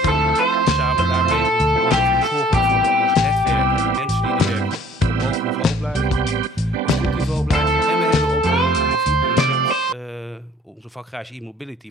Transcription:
<<
  \new Staff \with { instrumentName = "Overdriven electric guitar" } { \time 4/4 \key a \minor \tempo 4 = 96 a'8 c''4 c''8 a'4 g'8 a'8 | g'2. r4 | r1 | a'4. c''4. d''8 c''8 | }
  \new Staff \with { instrumentName = "Tonewheel organ" } { \time 4/4 \key a \minor <f a c' e'>4 r8 <f a c' e'>8. r8 <f a c' e'>8. r8 | <g b c' e'>4 r8 <g b c' e'>8. r8 <g b c' e'>8. r8 | <g b c' e'>4 r8 <g b c' g'>8. r8 <g b c' d'>8. r8 | <f a c' e'>4 r8 <f a c' g'>8. r8 <f a c' g'>8. r8 | }
  \new Staff \with { instrumentName = "Fingered electric bass" } { \clef bass \time 4/4 \key a \minor d,8 r8 d,8 f,8 d,16 r16 d,16 r16 b,,8 r8 | a,,8 r8 a,,8 c,8 a,,16 r16 a,,16 r16 g,8 r8 | a,,8 r8 a,,8 c,8 a,,16 r16 a,,16 r16 c,8 c,16 d,16 | d,8 r8 d,8 f,8 d,16 r16 d,16 r16 c8 r8 | }
  \new DrumStaff \with { instrumentName = "Drums" } \drummode { \time 4/4 <hh bd>8 hh8 <hh sn>8 hh16 hh16 hh16 hh16 hh8 <hh sn>8 hho16 hh16 | <hh bd>16 hh16 hh8 <hh sn>16 hh16 hh8 hh16 hh16 hh8 <hh sn>16 hh16 <hho sn>8 | <hh bd>16 sn16 hh8 <hh sn>8 hh16 <hh bd>16 hh16 hh16 hh8 <hh sn>16 bd16 hho16 hh16 | <hh bd>16 hh16 hh8 <hh sn>16 hh16 hh8 hh16 hh16 hh8 <hh sn>16 hh16 hho8 | }
>>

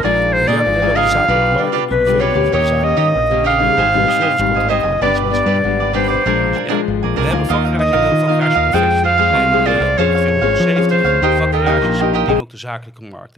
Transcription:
<<
  \new Staff \with { instrumentName = "Clarinet" } { \time 4/4 \key bes \mixolydian \tempo 4 = 97 d''8 c''16 d''8. f''4 r8 b'8 des''8 | des''8 ees''4 f''2 ees''8 | d''8 d''4 c''16 c''4 r4 r16 | \key ees \major r8 ees''4 f''8 g''8 f''4 d''8 |
des''4. c''4 bes'4 r8 | }
  \new Staff \with { instrumentName = "Cavaquinho" } { \time 4/4 \key bes \mixolydian <aes' bes' aes''>8. <aes' bes' ees'' aes''>16 r16 <bes' ees'' aes''>16 <aes' bes' ees'' aes''>16 <bes' ees'' aes''>16 <f' g' b' d''>8 <f' g' b' d''>16 <f' g' b' d''>16 r16 <g' b' d''>16 <f' g' b' d''>16 <g' b' d''>16 | <ees' g' des'' ees''>8. <ees' g' des'' ees''>16 r16 <g' des'' ees''>16 <ees' g' des'' ees''>16 <g' des'' ees''>16 <g' c'' ees'' aes''>8 <g' c'' ees'' aes''>16 <g' c'' ees'' aes''>16 r16 <c'' ees'' aes''>16 <g' c'' ees'' aes''>16 <c'' ees'' aes''>16 | <d' g' b' d''>8. <d' g' b' d''>16 r16 <g' b' d''>16 <d' g' b' d''>16 <g' b' d''>16 <d' bes' d'' aes''>8 <d' bes' d'' aes''>16 <d' bes' d'' aes''>16 r16 <bes' d'' aes''>16 <d' bes' d'' aes''>16 <bes' d'' aes''>16 | \key ees \major <f' bes' ees'' f''>16 <bes' ees'' f''>16 r16 <bes' ees'' f''>8 <bes' ees'' f''>16 <f' bes' ees'' f''>16 <bes' ees'' f''>16 <f' aes' c'' f''>16 r16 <f' aes' c'' f''>16 <aes' c'' f''>8 <aes' c'' f''>16 <f' aes' c'' f''>16 <aes' c'' f''>16 |
<f' c'' des'' f''>16 <c'' des'' f''>16 r16 <c'' des'' f''>8 <c'' des'' f''>16 <f' c'' des'' f''>16 <c'' des'' f''>16 <g' bes' ees'' g''>16 r16 <g' bes' ees'' g''>16 <bes' ees'' g''>8 <bes' ees'' g''>16 <g' bes' ees'' g''>16 <bes' ees'' g''>16 | }
  \new Staff \with { instrumentName = "Nylon-string guitar" } { \time 4/4 \key bes \mixolydian << { <aes ees' f'>8. <aes ees' f'>8 <aes ees' f'>8 <g d' f'>8. <g d' f'>8 r16 <g d' f'>8 <bes des' g'>16~ | <bes des' g'>8 <bes des' g'>8. <bes des' g'>8 <g c' ees'>8 <g c' ees'>8. <g c' ees'>8 <g c' ees'>8 | <g b d'>16 r16 <g b d'>16 r16 <g b d'>8 <g b d'>8 <f aes d'>8 r16 <f aes d'>4 <bes ees' f'>16~ | \key ees \major <bes ees' f'>8 r16 <bes ees' f'>8 <bes ees' f'>8. <aes c' aes'>8 r16 <aes c' aes'>8 <aes c' aes'>8. |
<des' aes'>8. <c' des' aes'>8 <c' des' aes'>8. <bes ees' g'>8. <bes ees' g'>8 <bes ees' g'>8 <aes c' aes'>16 | } \\ { bes,4 f4 b,4 b,4 | ees4 bes,4 aes,4 ees4 | g,4 d4 bes,4 f,4 | ees4 bes,4 f4 c4 |
f4 f4 ees4 bes,4 | } >> }
  \new Staff \with { instrumentName = "Fingered electric bass" } { \clef bass \time 4/4 \key bes \mixolydian bes,,8. bes,16 aes,,4 b,,8 r8 b,,8. d,16 | ees,8. ees16 bes,,4 aes,,8 r8 aes,,8. fis,,16 | g,,8. g,16 aes,,4 bes,,8 r8 aes,,16 bes,,16 c,16 d,16 | \key ees \major ees,8. bes,,16 ees8. ees,16 f,4 c,8. c,16 |
f,8. aes,,16 f8. d,16 ees,4 bes,,8. bes,,16 | }
>>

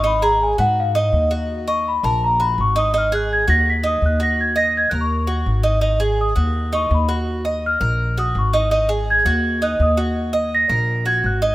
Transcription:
<<
  \new Staff \with { instrumentName = "Celesta" } { \time 4/4 \key ees \minor \tempo 4 = 166 ces'''8 bes''8 aes''8 ges''8 f''8 r4. | r8 des'''8 ces'''8 a''8 bes''8 ces'''8 des'''8 ees'''8 | f'''8 ges'''8 aes'''8 bes'''8 ces''''8 ees'''8 ges'''8 bes'''8 | aes'''8 bes'''8 \tuplet 3/2 { aes'''8 ges'''8 des'''8~ } des'''4 r4 |
r4 ees'''4. des'''8 ces'''8 r8 | r4 f'''4. ees'''8 des'''8 r8 | r4 aes'''4. ges'''8 ees'''8 r8 | r4 bes'''4. aes'''8 ges'''8 r8 | }
  \new Staff \with { instrumentName = "Cuban tres" } { \time 4/4 \key ees \minor ees'8 aes'4 ges'4 ees'4 ges'8~ | ges'8 ees''4 bes'4 ges'4 ees'8 | ees'8 aes'4 ges'4 ees'4 ges'8~ | ges'8 ees''4 bes'4 ges'4 ees'8 |
ees'8 aes'4 ges'4 ees'4 ges'8~ | ges'8 ees''4 bes'4 ges'4 ees'8 | ees'8 aes'4 ges'4 ees'4 ges'8~ | ges'8 ees''4 bes'4 ges'4 ees'8 | }
  \new Staff \with { instrumentName = "Upright bass" } { \clef bass \time 4/4 \key ees \minor aes,,4. aes,4. ees,4~ | ees,4. bes,,4. aes,,4~ | aes,,4. ees,4. ees,4~ | ees,4. ees,4. aes,,4~ |
aes,,4. ees,4. ees,4~ | ees,4. bes,,4. aes,,4~ | aes,,4. ees,4. ees,4~ | ees,4. bes,,4. aes,,4 | }
>>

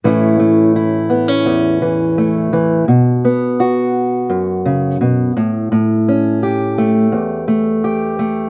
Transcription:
\new Staff \with { instrumentName = "Steel-string acoustic guitar" } { \time 4/4 \key a \mixolydian \tempo 4 = 85 << { <e a cis' e'>8 a8 e'8 b16 cis'4~ cis'16 a4 | r8 b8 fis'2~ fis'8 r8 | r8 cis'8 g'8 a4 a8 g'8 a8 | } \\ { a,2 e,8 e4 e8 | b,2 fis,8 cis8 b,8 a,8 | a,2 e,2 | } >> }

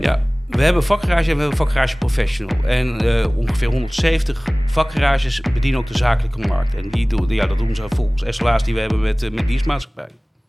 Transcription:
\new DrumStaff \with { instrumentName = "Drums" } \drummode { \time 4/4 \tempo 4 = 122 bd4 <hc bd>4 bd4 <hc bd>4 | bd4 <hc bd>4 bd8 bd8 <hc bd>4 | bd4 <hc bd>4 bd4 <hc bd>4 | bd4 <hc bd>4 bd8 bd8 <hc bd>4 |
bd4 <hc bd>4 bd4 <hc bd>4 | }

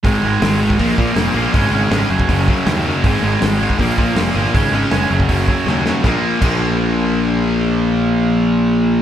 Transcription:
<<
  \new Staff \with { instrumentName = "Distorted electric guitar" } { \clef bass \time 4/4 \key bes \minor \tempo 4 = 160 <aes, ees aes>8 <aes, ees aes>8 <aes, ees aes>8 <aes, ees aes>8 <bes, f bes>8 <bes, f bes>8 <bes, f bes>8 <bes, f bes>8 | <des aes des'>8 <des aes des'>8 <des aes des'>8 <ges, des ges>8 <ges, des ges>8 <ges, des ges>8 <ges, des ges>8 <ges, des ges>8 | <aes, ees aes>8 <aes, ees aes>8 <aes, ees aes>8 <aes, ees aes>8 <bes, f bes>8 <bes, f bes>8 <bes, f bes>8 <bes, f bes>8 | <des aes des'>8 <des aes des'>8 <des aes des'>8 <ges, des ges>8 <ges, des ges>8 <ges, des ges>8 <ges, des ges>8 <ges, des ges>8 |
<bes, f bes>8 r8 <bes, f bes>2.~ | <bes, f bes>1 | }
  \new Staff \with { instrumentName = "Distorted electric guitar" } { \clef bass \time 4/4 \key bes \minor <aes, ees aes>8 <aes, ees aes>8 <aes, ees aes>8 <aes, ees aes>8 <bes, f bes>8 <bes, f bes>8 <bes, f bes>8 <bes, f bes>8 | <des aes des'>8 <des aes des'>8 <des aes des'>8 <ges, des ges>8 <ges, des ges>8 <ges, des ges>8 <ges, des ges>8 <ges, des ges>8 | <aes, ees aes>8 <aes, ees aes>8 <aes, ees aes>8 <aes, ees aes>8 <bes, f bes>8 <bes, f bes>8 <bes, f bes>8 <bes, f bes>8 | <des aes des'>8 <des aes des'>8 <des aes des'>8 <ges, des ges>8 <ges, des ges>8 <ges, des ges>8 <ges, des ges>8 <ges, des ges>8 |
<bes, f bes>8 r8 <bes, f bes>2.~ | <bes, f bes>1 | }
  \new Staff \with { instrumentName = "Distorted electric guitar" } { \clef bass \time 4/4 \key bes \minor <aes, ees aes>8 <aes, ees aes>8 <aes, ees aes>8 <aes, ees aes>8 <bes, f bes>8 <bes, f bes>8 <bes, f bes>8 <bes, f bes>8 | <des aes des'>8 <des aes des'>8 <des aes des'>8 <ges, des ges>8 <ges, des ges>8 <ges, des ges>8 <ges, des ges>8 <ges, des ges>8 | <aes, ees aes>8 <aes, ees aes>8 <aes, ees aes>8 <aes, ees aes>8 <bes, f bes>8 <bes, f bes>8 <bes, f bes>8 <bes, f bes>8 | <des aes des'>8 <des aes des'>8 <des aes des'>8 <ges, des ges>8 <ges, des ges>8 <ges, des ges>8 <ges, des ges>8 <ges, des ges>8 |
<bes, f bes>8 r8 <bes, f bes>2.~ | <bes, f bes>1 | }
  \new Staff \with { instrumentName = "Picked electric bass" } { \clef bass \time 4/4 \key bes \minor aes,,8 aes,,8 aes,,4 bes,,8 bes,8 f,,8 bes,,8 | aes,,8 aes,,8 aes,,8 ges,,8 ges,,4 ees,4 | aes,,8 aes,,8 aes,,4 bes,,8 bes,8 f,,8 g,,8 | aes,,8 aes,,8 f,,8 ges,,8 ges,,4 ees,4 |
bes,,8 r8 bes,,2.~ | bes,,1 | }
  \new DrumStaff \with { instrumentName = "Drums" } \drummode { \time 4/4 <hho bd>4 <hho sn>8. bd16 <hho bd>8 bd8 <hho sn>4 | <hho bd>4 <hho sn>8. bd16 <hho bd>8 bd8 <hho sn>4 | <hho bd>4 <hho sn>8. bd16 <hho bd>8 bd8 <hho sn>4 | <hho bd>4 <hho sn>8. bd16 <hho bd>8 bd8 sn8 sn8 |
<bd sn>4 <cymc bd>4 r4 r4 | r4 r4 r4 r4 | }
>>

